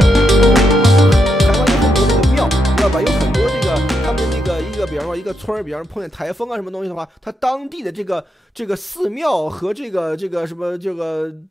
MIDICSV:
0, 0, Header, 1, 6, 480
1, 0, Start_track
1, 0, Key_signature, -3, "minor"
1, 0, Tempo, 555556
1, 10, Time_signature, 4, 2, 24, 8
1, 7644, End_track
2, 0, Start_track
2, 0, Title_t, "Alto saxophone"
2, 0, Program_c, 0, 65
2, 9, Note_on_c, 0, 70, 103
2, 484, Note_off_c, 0, 70, 0
2, 489, Note_on_c, 0, 70, 100
2, 969, Note_on_c, 0, 74, 101
2, 982, Note_off_c, 0, 70, 0
2, 1449, Note_off_c, 0, 74, 0
2, 2651, Note_on_c, 0, 74, 102
2, 2758, Note_off_c, 0, 74, 0
2, 2890, Note_on_c, 0, 72, 115
2, 3336, Note_off_c, 0, 72, 0
2, 3370, Note_on_c, 0, 70, 96
2, 3593, Note_off_c, 0, 70, 0
2, 3610, Note_on_c, 0, 72, 110
2, 5255, Note_off_c, 0, 72, 0
2, 7644, End_track
3, 0, Start_track
3, 0, Title_t, "Synth arpeggio sound"
3, 0, Program_c, 1, 84
3, 8, Note_on_c, 1, 58, 81
3, 123, Note_off_c, 1, 58, 0
3, 128, Note_on_c, 1, 62, 78
3, 210, Note_off_c, 1, 62, 0
3, 248, Note_on_c, 1, 67, 80
3, 330, Note_off_c, 1, 67, 0
3, 368, Note_on_c, 1, 70, 79
3, 483, Note_off_c, 1, 70, 0
3, 488, Note_on_c, 1, 67, 85
3, 603, Note_off_c, 1, 67, 0
3, 608, Note_on_c, 1, 62, 76
3, 690, Note_off_c, 1, 62, 0
3, 728, Note_on_c, 1, 58, 79
3, 778, Note_off_c, 1, 58, 0
3, 848, Note_on_c, 1, 62, 78
3, 930, Note_off_c, 1, 62, 0
3, 969, Note_on_c, 1, 67, 84
3, 1083, Note_off_c, 1, 67, 0
3, 1088, Note_on_c, 1, 70, 76
3, 1203, Note_off_c, 1, 70, 0
3, 1208, Note_on_c, 1, 67, 79
3, 1290, Note_off_c, 1, 67, 0
3, 1328, Note_on_c, 1, 62, 80
3, 1443, Note_off_c, 1, 62, 0
3, 1449, Note_on_c, 1, 58, 85
3, 1563, Note_off_c, 1, 58, 0
3, 1569, Note_on_c, 1, 62, 102
3, 1618, Note_off_c, 1, 62, 0
3, 1689, Note_on_c, 1, 67, 85
3, 1738, Note_off_c, 1, 67, 0
3, 1809, Note_on_c, 1, 70, 77
3, 1890, Note_off_c, 1, 70, 0
3, 1929, Note_on_c, 1, 60, 84
3, 2043, Note_off_c, 1, 60, 0
3, 2049, Note_on_c, 1, 63, 73
3, 2131, Note_off_c, 1, 63, 0
3, 2169, Note_on_c, 1, 67, 80
3, 2251, Note_off_c, 1, 67, 0
3, 2289, Note_on_c, 1, 72, 80
3, 2403, Note_off_c, 1, 72, 0
3, 2409, Note_on_c, 1, 67, 86
3, 2523, Note_off_c, 1, 67, 0
3, 2529, Note_on_c, 1, 63, 81
3, 2611, Note_off_c, 1, 63, 0
3, 2649, Note_on_c, 1, 60, 80
3, 2698, Note_off_c, 1, 60, 0
3, 2769, Note_on_c, 1, 63, 79
3, 2850, Note_off_c, 1, 63, 0
3, 2888, Note_on_c, 1, 67, 83
3, 3003, Note_off_c, 1, 67, 0
3, 3009, Note_on_c, 1, 72, 75
3, 3123, Note_off_c, 1, 72, 0
3, 3129, Note_on_c, 1, 67, 76
3, 3210, Note_off_c, 1, 67, 0
3, 3249, Note_on_c, 1, 63, 83
3, 3363, Note_off_c, 1, 63, 0
3, 3369, Note_on_c, 1, 60, 85
3, 3483, Note_off_c, 1, 60, 0
3, 3488, Note_on_c, 1, 63, 105
3, 3538, Note_off_c, 1, 63, 0
3, 3608, Note_on_c, 1, 67, 85
3, 3658, Note_off_c, 1, 67, 0
3, 3729, Note_on_c, 1, 72, 80
3, 3810, Note_off_c, 1, 72, 0
3, 3849, Note_on_c, 1, 60, 82
3, 3963, Note_off_c, 1, 60, 0
3, 3969, Note_on_c, 1, 63, 76
3, 4050, Note_off_c, 1, 63, 0
3, 4089, Note_on_c, 1, 67, 76
3, 4170, Note_off_c, 1, 67, 0
3, 4209, Note_on_c, 1, 72, 81
3, 4323, Note_off_c, 1, 72, 0
3, 4330, Note_on_c, 1, 67, 85
3, 4443, Note_off_c, 1, 67, 0
3, 4450, Note_on_c, 1, 63, 78
3, 4531, Note_off_c, 1, 63, 0
3, 4569, Note_on_c, 1, 60, 77
3, 4618, Note_off_c, 1, 60, 0
3, 4689, Note_on_c, 1, 63, 78
3, 4771, Note_off_c, 1, 63, 0
3, 4810, Note_on_c, 1, 67, 85
3, 4923, Note_off_c, 1, 67, 0
3, 4930, Note_on_c, 1, 72, 81
3, 5044, Note_off_c, 1, 72, 0
3, 5049, Note_on_c, 1, 67, 78
3, 5131, Note_off_c, 1, 67, 0
3, 5169, Note_on_c, 1, 63, 83
3, 5283, Note_off_c, 1, 63, 0
3, 5289, Note_on_c, 1, 60, 81
3, 5403, Note_off_c, 1, 60, 0
3, 5409, Note_on_c, 1, 63, 102
3, 5458, Note_off_c, 1, 63, 0
3, 5530, Note_on_c, 1, 67, 82
3, 5578, Note_off_c, 1, 67, 0
3, 5649, Note_on_c, 1, 72, 74
3, 5731, Note_off_c, 1, 72, 0
3, 7644, End_track
4, 0, Start_track
4, 0, Title_t, "Analog synth pad"
4, 0, Program_c, 2, 89
4, 0, Note_on_c, 2, 46, 78
4, 0, Note_on_c, 2, 50, 73
4, 0, Note_on_c, 2, 55, 73
4, 0, Note_on_c, 2, 67, 89
4, 8, Note_on_c, 2, 60, 75
4, 1894, Note_off_c, 2, 46, 0
4, 1894, Note_off_c, 2, 50, 0
4, 1909, Note_off_c, 2, 60, 0
4, 1930, Note_on_c, 2, 48, 81
4, 1930, Note_on_c, 2, 51, 75
4, 1930, Note_on_c, 2, 63, 78
4, 5734, Note_off_c, 2, 55, 0
4, 5735, Note_off_c, 2, 48, 0
4, 5735, Note_off_c, 2, 51, 0
4, 5735, Note_off_c, 2, 63, 0
4, 5735, Note_off_c, 2, 67, 0
4, 7644, End_track
5, 0, Start_track
5, 0, Title_t, "Detuned saw bass"
5, 0, Program_c, 3, 39
5, 9, Note_on_c, 3, 31, 100
5, 208, Note_off_c, 3, 31, 0
5, 249, Note_on_c, 3, 31, 101
5, 448, Note_off_c, 3, 31, 0
5, 488, Note_on_c, 3, 31, 82
5, 588, Note_off_c, 3, 31, 0
5, 728, Note_on_c, 3, 43, 100
5, 928, Note_off_c, 3, 43, 0
5, 969, Note_on_c, 3, 31, 106
5, 1069, Note_off_c, 3, 31, 0
5, 1209, Note_on_c, 3, 31, 81
5, 1408, Note_off_c, 3, 31, 0
5, 1449, Note_on_c, 3, 31, 85
5, 1549, Note_off_c, 3, 31, 0
5, 1569, Note_on_c, 3, 38, 106
5, 1668, Note_off_c, 3, 38, 0
5, 1689, Note_on_c, 3, 31, 85
5, 1888, Note_off_c, 3, 31, 0
5, 1929, Note_on_c, 3, 36, 99
5, 2128, Note_off_c, 3, 36, 0
5, 2168, Note_on_c, 3, 36, 99
5, 2368, Note_off_c, 3, 36, 0
5, 2409, Note_on_c, 3, 36, 79
5, 2509, Note_off_c, 3, 36, 0
5, 2648, Note_on_c, 3, 31, 99
5, 2847, Note_off_c, 3, 31, 0
5, 2890, Note_on_c, 3, 36, 107
5, 2989, Note_off_c, 3, 36, 0
5, 3130, Note_on_c, 3, 36, 80
5, 3328, Note_off_c, 3, 36, 0
5, 3369, Note_on_c, 3, 36, 82
5, 3469, Note_off_c, 3, 36, 0
5, 3489, Note_on_c, 3, 31, 105
5, 3589, Note_off_c, 3, 31, 0
5, 3609, Note_on_c, 3, 36, 83
5, 3808, Note_off_c, 3, 36, 0
5, 3850, Note_on_c, 3, 36, 99
5, 4048, Note_off_c, 3, 36, 0
5, 4089, Note_on_c, 3, 36, 95
5, 4288, Note_off_c, 3, 36, 0
5, 4329, Note_on_c, 3, 36, 84
5, 4429, Note_off_c, 3, 36, 0
5, 4569, Note_on_c, 3, 31, 106
5, 4768, Note_off_c, 3, 31, 0
5, 4809, Note_on_c, 3, 36, 94
5, 5008, Note_off_c, 3, 36, 0
5, 5049, Note_on_c, 3, 31, 100
5, 5248, Note_off_c, 3, 31, 0
5, 5289, Note_on_c, 3, 36, 97
5, 5389, Note_off_c, 3, 36, 0
5, 5409, Note_on_c, 3, 36, 84
5, 5509, Note_off_c, 3, 36, 0
5, 5529, Note_on_c, 3, 36, 78
5, 5728, Note_off_c, 3, 36, 0
5, 7644, End_track
6, 0, Start_track
6, 0, Title_t, "Drums"
6, 9, Note_on_c, 9, 36, 120
6, 10, Note_on_c, 9, 42, 51
6, 10, Note_on_c, 9, 54, 42
6, 95, Note_off_c, 9, 36, 0
6, 97, Note_off_c, 9, 42, 0
6, 97, Note_off_c, 9, 54, 0
6, 130, Note_on_c, 9, 38, 36
6, 130, Note_on_c, 9, 42, 25
6, 130, Note_on_c, 9, 54, 28
6, 217, Note_off_c, 9, 38, 0
6, 217, Note_off_c, 9, 42, 0
6, 217, Note_off_c, 9, 54, 0
6, 251, Note_on_c, 9, 42, 91
6, 251, Note_on_c, 9, 54, 79
6, 337, Note_off_c, 9, 42, 0
6, 337, Note_off_c, 9, 54, 0
6, 370, Note_on_c, 9, 42, 49
6, 370, Note_on_c, 9, 54, 31
6, 457, Note_off_c, 9, 42, 0
6, 457, Note_off_c, 9, 54, 0
6, 490, Note_on_c, 9, 38, 112
6, 490, Note_on_c, 9, 39, 90
6, 490, Note_on_c, 9, 42, 48
6, 490, Note_on_c, 9, 54, 40
6, 576, Note_off_c, 9, 38, 0
6, 576, Note_off_c, 9, 39, 0
6, 576, Note_off_c, 9, 42, 0
6, 576, Note_off_c, 9, 54, 0
6, 610, Note_on_c, 9, 42, 26
6, 696, Note_off_c, 9, 42, 0
6, 730, Note_on_c, 9, 46, 85
6, 730, Note_on_c, 9, 54, 76
6, 816, Note_off_c, 9, 46, 0
6, 816, Note_off_c, 9, 54, 0
6, 850, Note_on_c, 9, 42, 54
6, 850, Note_on_c, 9, 54, 33
6, 936, Note_off_c, 9, 42, 0
6, 936, Note_off_c, 9, 54, 0
6, 969, Note_on_c, 9, 36, 120
6, 970, Note_on_c, 9, 42, 51
6, 970, Note_on_c, 9, 54, 44
6, 1056, Note_off_c, 9, 36, 0
6, 1057, Note_off_c, 9, 42, 0
6, 1057, Note_off_c, 9, 54, 0
6, 1090, Note_on_c, 9, 42, 24
6, 1090, Note_on_c, 9, 54, 28
6, 1177, Note_off_c, 9, 42, 0
6, 1177, Note_off_c, 9, 54, 0
6, 1209, Note_on_c, 9, 36, 107
6, 1210, Note_on_c, 9, 42, 96
6, 1210, Note_on_c, 9, 54, 79
6, 1296, Note_off_c, 9, 36, 0
6, 1297, Note_off_c, 9, 42, 0
6, 1297, Note_off_c, 9, 54, 0
6, 1330, Note_on_c, 9, 42, 53
6, 1330, Note_on_c, 9, 54, 32
6, 1417, Note_off_c, 9, 42, 0
6, 1417, Note_off_c, 9, 54, 0
6, 1450, Note_on_c, 9, 38, 122
6, 1450, Note_on_c, 9, 39, 97
6, 1450, Note_on_c, 9, 42, 52
6, 1450, Note_on_c, 9, 54, 42
6, 1537, Note_off_c, 9, 38, 0
6, 1537, Note_off_c, 9, 39, 0
6, 1537, Note_off_c, 9, 42, 0
6, 1537, Note_off_c, 9, 54, 0
6, 1570, Note_on_c, 9, 42, 26
6, 1570, Note_on_c, 9, 54, 28
6, 1657, Note_off_c, 9, 42, 0
6, 1657, Note_off_c, 9, 54, 0
6, 1690, Note_on_c, 9, 46, 78
6, 1690, Note_on_c, 9, 54, 74
6, 1776, Note_off_c, 9, 46, 0
6, 1776, Note_off_c, 9, 54, 0
6, 1810, Note_on_c, 9, 42, 54
6, 1810, Note_on_c, 9, 54, 32
6, 1897, Note_off_c, 9, 42, 0
6, 1897, Note_off_c, 9, 54, 0
6, 1930, Note_on_c, 9, 36, 115
6, 1930, Note_on_c, 9, 42, 57
6, 1930, Note_on_c, 9, 54, 45
6, 2016, Note_off_c, 9, 36, 0
6, 2017, Note_off_c, 9, 42, 0
6, 2017, Note_off_c, 9, 54, 0
6, 2050, Note_on_c, 9, 42, 26
6, 2050, Note_on_c, 9, 54, 30
6, 2136, Note_off_c, 9, 42, 0
6, 2136, Note_off_c, 9, 54, 0
6, 2170, Note_on_c, 9, 42, 99
6, 2170, Note_on_c, 9, 54, 76
6, 2256, Note_off_c, 9, 42, 0
6, 2256, Note_off_c, 9, 54, 0
6, 2290, Note_on_c, 9, 42, 49
6, 2290, Note_on_c, 9, 54, 29
6, 2376, Note_off_c, 9, 42, 0
6, 2376, Note_off_c, 9, 54, 0
6, 2409, Note_on_c, 9, 38, 108
6, 2409, Note_on_c, 9, 39, 94
6, 2409, Note_on_c, 9, 42, 50
6, 2409, Note_on_c, 9, 54, 39
6, 2495, Note_off_c, 9, 38, 0
6, 2495, Note_off_c, 9, 39, 0
6, 2495, Note_off_c, 9, 42, 0
6, 2495, Note_off_c, 9, 54, 0
6, 2530, Note_on_c, 9, 42, 25
6, 2616, Note_off_c, 9, 42, 0
6, 2649, Note_on_c, 9, 46, 89
6, 2649, Note_on_c, 9, 54, 70
6, 2736, Note_off_c, 9, 46, 0
6, 2736, Note_off_c, 9, 54, 0
6, 2770, Note_on_c, 9, 42, 58
6, 2770, Note_on_c, 9, 54, 34
6, 2856, Note_off_c, 9, 42, 0
6, 2856, Note_off_c, 9, 54, 0
6, 2890, Note_on_c, 9, 36, 116
6, 2890, Note_on_c, 9, 42, 53
6, 2890, Note_on_c, 9, 54, 41
6, 2976, Note_off_c, 9, 36, 0
6, 2976, Note_off_c, 9, 42, 0
6, 2976, Note_off_c, 9, 54, 0
6, 3010, Note_on_c, 9, 42, 25
6, 3010, Note_on_c, 9, 54, 28
6, 3096, Note_off_c, 9, 42, 0
6, 3096, Note_off_c, 9, 54, 0
6, 3130, Note_on_c, 9, 36, 98
6, 3131, Note_on_c, 9, 42, 97
6, 3131, Note_on_c, 9, 54, 74
6, 3216, Note_off_c, 9, 36, 0
6, 3217, Note_off_c, 9, 42, 0
6, 3217, Note_off_c, 9, 54, 0
6, 3250, Note_on_c, 9, 42, 55
6, 3250, Note_on_c, 9, 54, 32
6, 3336, Note_off_c, 9, 42, 0
6, 3336, Note_off_c, 9, 54, 0
6, 3371, Note_on_c, 9, 38, 116
6, 3371, Note_on_c, 9, 39, 104
6, 3371, Note_on_c, 9, 42, 52
6, 3371, Note_on_c, 9, 54, 42
6, 3457, Note_off_c, 9, 38, 0
6, 3457, Note_off_c, 9, 39, 0
6, 3457, Note_off_c, 9, 42, 0
6, 3457, Note_off_c, 9, 54, 0
6, 3490, Note_on_c, 9, 42, 26
6, 3490, Note_on_c, 9, 54, 29
6, 3577, Note_off_c, 9, 42, 0
6, 3577, Note_off_c, 9, 54, 0
6, 3610, Note_on_c, 9, 46, 84
6, 3610, Note_on_c, 9, 54, 69
6, 3696, Note_off_c, 9, 46, 0
6, 3696, Note_off_c, 9, 54, 0
6, 3730, Note_on_c, 9, 42, 55
6, 3730, Note_on_c, 9, 54, 32
6, 3817, Note_off_c, 9, 42, 0
6, 3817, Note_off_c, 9, 54, 0
6, 3849, Note_on_c, 9, 36, 114
6, 3850, Note_on_c, 9, 42, 56
6, 3850, Note_on_c, 9, 54, 40
6, 3936, Note_off_c, 9, 36, 0
6, 3936, Note_off_c, 9, 42, 0
6, 3936, Note_off_c, 9, 54, 0
6, 3970, Note_on_c, 9, 38, 36
6, 3970, Note_on_c, 9, 42, 26
6, 3970, Note_on_c, 9, 54, 28
6, 4056, Note_off_c, 9, 38, 0
6, 4056, Note_off_c, 9, 42, 0
6, 4056, Note_off_c, 9, 54, 0
6, 4090, Note_on_c, 9, 42, 98
6, 4090, Note_on_c, 9, 54, 71
6, 4176, Note_off_c, 9, 42, 0
6, 4176, Note_off_c, 9, 54, 0
6, 4210, Note_on_c, 9, 42, 53
6, 4210, Note_on_c, 9, 54, 29
6, 4296, Note_off_c, 9, 42, 0
6, 4296, Note_off_c, 9, 54, 0
6, 4330, Note_on_c, 9, 38, 111
6, 4330, Note_on_c, 9, 39, 97
6, 4330, Note_on_c, 9, 42, 51
6, 4330, Note_on_c, 9, 54, 36
6, 4416, Note_off_c, 9, 38, 0
6, 4416, Note_off_c, 9, 39, 0
6, 4416, Note_off_c, 9, 42, 0
6, 4416, Note_off_c, 9, 54, 0
6, 4449, Note_on_c, 9, 42, 27
6, 4449, Note_on_c, 9, 54, 28
6, 4535, Note_off_c, 9, 42, 0
6, 4535, Note_off_c, 9, 54, 0
6, 4569, Note_on_c, 9, 46, 87
6, 4569, Note_on_c, 9, 54, 71
6, 4655, Note_off_c, 9, 46, 0
6, 4655, Note_off_c, 9, 54, 0
6, 4689, Note_on_c, 9, 36, 63
6, 4689, Note_on_c, 9, 42, 58
6, 4689, Note_on_c, 9, 54, 31
6, 4775, Note_off_c, 9, 42, 0
6, 4775, Note_off_c, 9, 54, 0
6, 4776, Note_off_c, 9, 36, 0
6, 4809, Note_on_c, 9, 36, 118
6, 4809, Note_on_c, 9, 42, 55
6, 4809, Note_on_c, 9, 54, 39
6, 4895, Note_off_c, 9, 42, 0
6, 4895, Note_off_c, 9, 54, 0
6, 4896, Note_off_c, 9, 36, 0
6, 4929, Note_on_c, 9, 42, 26
6, 4929, Note_on_c, 9, 54, 27
6, 5015, Note_off_c, 9, 42, 0
6, 5015, Note_off_c, 9, 54, 0
6, 5048, Note_on_c, 9, 42, 101
6, 5048, Note_on_c, 9, 54, 69
6, 5049, Note_on_c, 9, 36, 107
6, 5134, Note_off_c, 9, 42, 0
6, 5134, Note_off_c, 9, 54, 0
6, 5136, Note_off_c, 9, 36, 0
6, 5169, Note_on_c, 9, 42, 57
6, 5169, Note_on_c, 9, 54, 31
6, 5255, Note_off_c, 9, 42, 0
6, 5255, Note_off_c, 9, 54, 0
6, 5289, Note_on_c, 9, 38, 118
6, 5289, Note_on_c, 9, 39, 97
6, 5289, Note_on_c, 9, 42, 54
6, 5289, Note_on_c, 9, 54, 39
6, 5375, Note_off_c, 9, 38, 0
6, 5375, Note_off_c, 9, 39, 0
6, 5375, Note_off_c, 9, 42, 0
6, 5375, Note_off_c, 9, 54, 0
6, 5409, Note_on_c, 9, 42, 26
6, 5409, Note_on_c, 9, 54, 27
6, 5495, Note_off_c, 9, 42, 0
6, 5495, Note_off_c, 9, 54, 0
6, 5529, Note_on_c, 9, 46, 83
6, 5529, Note_on_c, 9, 54, 66
6, 5615, Note_off_c, 9, 46, 0
6, 5615, Note_off_c, 9, 54, 0
6, 5650, Note_on_c, 9, 42, 56
6, 5650, Note_on_c, 9, 54, 30
6, 5736, Note_off_c, 9, 42, 0
6, 5736, Note_off_c, 9, 54, 0
6, 7644, End_track
0, 0, End_of_file